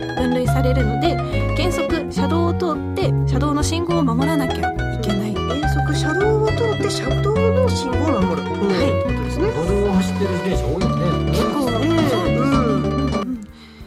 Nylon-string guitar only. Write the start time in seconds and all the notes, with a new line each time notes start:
Already playing: B2 E4 G#4 B4
0.16 E4 G#4 B4
0.45 C#3
0.76 B3 C#4 F4
1.04 B3 C#4 F4
1.31 G#3
1.61 B3 C#4 F4
1.88 B3 C#4 F4
2.16 F#3
2.47 C#4 F#4 A#4
2.74 C#4 F#4 A#4
3.02 C#3
3.32 C#4 F#4 A#4
3.60 C#4 F#4 A#4
3.88 E3
4.19 E4 F#4 G#4
4.48 E4 F#4 G#4
4.76 B2
5.06 E4 F#4 G#4
5.33 E4 F#4 G#4
5.62 C#3
5.93 C#4 E4 G4
6.20 C#4 E4 G4
6.49 C#3
6.79 C#4 E4 G4
7.06 C#4 E4 G4
7.35 F#3
7.64 B3 E4 F#4
7.91 B3 E4 F#4
8.20 F#3
8.50 E4 F#4 A#4
8.77 E4 F#4 A#4
9.05 B3
9.36 F#4 B4 D5
9.65 F#4 B4 D5
9.93 F#3
10.23 F#4 B4 D5
10.51 F#4 B4 D5
10.80 D3
11.11 D4 E4 F#4
11.39 D4 E4 F#4
11.67 A3
11.98 D4 E4 F#4
12.25 D4 E4 F#4
12.52 D3
12.84 A#3 D4 G4
13.11 A#3 D4 G4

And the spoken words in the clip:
分類されるので原則車道を通って車道の信号を守らなきゃいけない、うん、原則車道を通って車道の信号を守る、はい、ってことですね。歩道を走ってる自転車多いよね結構ねそうですね、うん。うんうん